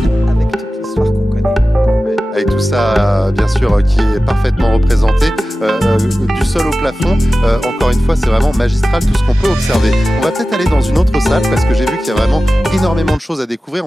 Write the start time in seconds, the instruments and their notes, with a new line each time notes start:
0.03 upright bass A1, fm electric piano A3 E4 G4
0.08 fm electric piano C5
0.23 clean electric guitar C5
0.36 clean electric guitar A4
0.54 cross-stick
0.84 clean electric guitar C5
0.96 upright bass G1, clean electric guitar A4, marimba A4
1.45 clean electric guitar G4, marimba D5
1.56 upright bass A1, cross-stick
1.75 clean electric guitar G4, marimba C5
1.86 fm electric piano A3 E4 G4 C5, clean electric guitar A4, marimba C5
2.06 marimba A4
2.18 clean electric guitar A4, cross-stick
2.36 marimba G4
2.45 upright bass G1, fm electric piano G3 D4 F4, marimba G4, clean electric guitar C5
2.50 fm electric piano C5
2.79 clean electric guitar C5
2.96 upright bass G1, clean electric guitar D5, cross-stick
3.38 upright bass A1, clean electric guitar C5, cross-stick
3.56 cross-stick
3.69 upright bass G1
3.99 clean electric guitar A4, cross-stick
4.17 upright bass A1
4.29 upright bass G1, clean electric guitar G4, cross-stick
4.57 upright bass F1, fm electric piano F3 C4 E4, clean electric guitar A4
4.62 fm electric piano A4
4.90 shaker
5.08 clean electric guitar C5
5.20 clean electric guitar A4, shaker
5.38 cross-stick, shaker
5.50 shaker
5.69 clean electric guitar C5
5.81 upright bass G1, clean electric guitar A4, shaker
5.99 shaker
6.11 shaker
6.30 clean electric guitar G4
6.41 upright bass F1, cross-stick, shaker
6.59 clean electric guitar G4, shaker
6.72 clean electric guitar A4, shaker
7.00 upright bass E1, fm electric piano E3 B3 D4, clean electric guitar A4, cross-stick, shaker
7.05 fm electric piano G4
7.20 shaker
7.32 clean electric guitar B4, shaker
7.63 clean electric guitar A4, shaker
7.80 upright bass E1, clean electric guitar B4, cross-stick, shaker
7.93 shaker
8.23 upright bass E1, clean electric guitar A4, cross-stick, shaker
8.40 cross-stick, shaker
8.53 upright bass G1, reverse cymbal, shaker
8.83 clean electric guitar G4, cross-stick, shaker
9.01 upright bass E1, shaker
9.14 upright bass G1, clean electric guitar B4, cross-stick, shaker
9.44 upright bass E1, clean electric guitar D5, shaker
9.62 shaker
9.74 upright bass A1, fm electric piano A3 E4 G4 C5, kick, crash, high agogo, shaker
9.93 clean electric guitar C5
10.05 clean electric guitar A4, shaker
10.22 cross-stick, high agogo, shaker
10.35 low woodblock, shaker
10.54 clean electric guitar C5
10.66 upright bass G1, clean electric guitar A4, kick, high agogo, shaker
10.84 shaker
10.96 kick, shaker
11.14 clean electric guitar G4
11.25 upright bass A1, fm electric piano A3 E4 G4 C5, cross-stick, high agogo, shaker
11.44 clean electric guitar G4, shaker
11.56 clean electric guitar A4, kick, cross-stick, low woodblock, shaker
11.87 clean electric guitar A4, cross-stick, high agogo, shaker
12.05 shaker
12.16 upright bass G1, fm electric piano G3 D4 F4 C5, clean electric guitar C5, kick, high agogo, shaker
12.47 clean electric guitar C5, shaker
12.65 upright bass G1, clean electric guitar D5, cross-stick, high agogo, shaker
12.77 low woodblock, shaker
13.08 upright bass A1, clean electric guitar C5, kick, cross-stick, high agogo, shaker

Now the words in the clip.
avec toute l'histoire qu'on connaît avec tout ça, euh, bien sûr, euh, qui est parfaitement représenté, euh, du sol au plafond. encore une fois, c'est vraiment magistral tout ce qu'on peut observer. On va peut-être aller dans une autre salle parce que j'ai vu qu'il y a vraiment énormément de choses à découvrir.